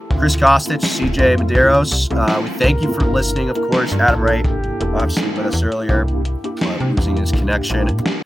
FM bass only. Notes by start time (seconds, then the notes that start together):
0.11 D2
1.02 D1
1.19 F2
1.55 D2
1.91 C2
2.11 C2
2.64 C2
3.00 G1
3.91 G2
4.08 A#1
4.44 G1
4.81 E1
5.00 E2
5.53 E2
5.89 C2
6.81 C3
6.98 E2
7.33 C2
7.70 A#1
7.89 A#2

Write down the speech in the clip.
Chris Kostich, CJ Medeiros. Uh, we thank you for listening, of course. Adam Wright, obviously with us earlier, but losing his connection.